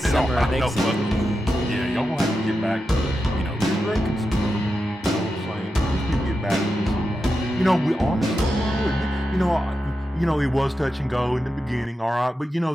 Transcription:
0.05 C#2, kick, crash
0.41 kick
0.75 G#2, snare, crash
1.11 kick
1.47 B2, kick, crash
2.18 A2, snare, crash
2.89 C#2, kick, crash
3.25 kick
3.59 G#2, snare, crash
3.96 A2, kick
4.32 G#2, kick, crash
5.03 F#2, snare, crash
5.75 C#2, kick, crash
6.12 kick
6.48 G#2, snare, crash
6.87 kick
7.24 B2, kick, crash
8.00 A2, kick
8.21 snare
8.38 C#2, kick, crash

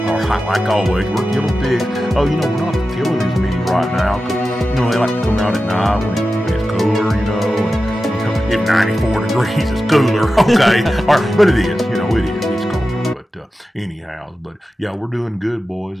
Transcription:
Already playing: A2 A3 C#4 E4 B4 C#5
0.08 C#5, closed hi-hat
0.23 G#2 G#3 G#4, kick, closed hi-hat
0.39 G#4, closed hi-hat
0.55 F#4, closed hi-hat
0.70 F#4, closed hi-hat
0.84 F#3 F#4 B4, kick, closed hi-hat
1.02 closed hi-hat
1.17 G#4, closed hi-hat
1.33 closed hi-hat
1.48 F#3 F#4, kick, closed hi-hat
1.64 B4, closed hi-hat
1.80 B3, closed hi-hat
1.95 G#4, closed hi-hat
2.11 F#3, kick, closed hi-hat
2.26 F#4, closed hi-hat
2.42 E4 B4, closed hi-hat
2.58 closed hi-hat
2.73 B2 F#3 B4, kick, closed hi-hat
2.89 closed hi-hat
3.05 D#4 F#4, closed hi-hat
3.20 D#5, closed hi-hat
3.36 F#3 B3, kick, closed hi-hat
3.52 B4, closed hi-hat
3.67 F#4, closed hi-hat
3.83 F#4 D#5, closed hi-hat
3.98 D#5, kick, closed hi-hat
4.14 closed hi-hat
4.30 F#4, closed hi-hat
4.45 closed hi-hat
4.61 B3 F#4, kick, closed hi-hat
4.77 B4, closed hi-hat
4.92 F#3, closed hi-hat
5.08 B4, closed hi-hat
5.23 A2 A3 A4, kick, closed hi-hat
5.38 C#5, closed hi-hat
5.54 C#4, closed hi-hat
5.70 E4 A4, closed hi-hat
5.76 B4 C#5
5.85 A3, kick, closed hi-hat
6.01 A4, closed hi-hat
6.16 E4 C#5, closed hi-hat
6.33 closed hi-hat
6.48 A4 B4, kick, closed hi-hat
6.64 closed hi-hat
6.79 A4, closed hi-hat
6.95 C#5, closed hi-hat
7.10 A3, kick, closed hi-hat
7.26 A4, closed hi-hat
7.42 B4, closed hi-hat
7.57 A4, closed hi-hat
7.73 A3 C#5, kick, closed hi-hat
7.88 closed hi-hat
8.04 C#4 A4, closed hi-hat
8.20 closed hi-hat
8.35 A3 A4, kick, closed hi-hat
8.51 C#5, closed hi-hat
8.66 E4, closed hi-hat
8.82 A4, closed hi-hat
8.98 A3, kick, closed hi-hat
9.14 A4, closed hi-hat
9.29 C#4 C#5, closed hi-hat
9.45 closed hi-hat
9.60 A3 A4, kick, closed hi-hat
9.76 closed hi-hat
9.92 E4 A4, closed hi-hat
10.08 C#5, closed hi-hat
10.23 G#2 G#3 G#4, kick, closed hi-hat
10.39 F#4, closed hi-hat
10.54 F#4, closed hi-hat
10.70 F#4, closed hi-hat
10.74 F#4
10.86 F#3 B4, kick, closed hi-hat
11.01 closed hi-hat
11.17 F#4 G#4, closed hi-hat
11.33 closed hi-hat
11.48 F#3 F#4, kick, closed hi-hat
11.64 B4, closed hi-hat
11.79 B3, closed hi-hat
11.95 F#4, closed hi-hat
12.11 F#3, kick, closed hi-hat
12.27 F#4, closed hi-hat
12.42 E4 B4, closed hi-hat
12.58 closed hi-hat
12.73 B2 F#3 F#4, kick, closed hi-hat
12.89 closed hi-hat
13.05 B3 D#4 F#4, closed hi-hat

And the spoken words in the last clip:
All right, like always, we're killing pigs. Oh, you know, we're not killing as many right now because you know they like to come out at night when it's when it's cooler. You know, and you know if 94 degrees is cooler. Okay, all right, but it is. You know, it is. It's colder. But uh, anyhow, but yeah, we're doing good, boys.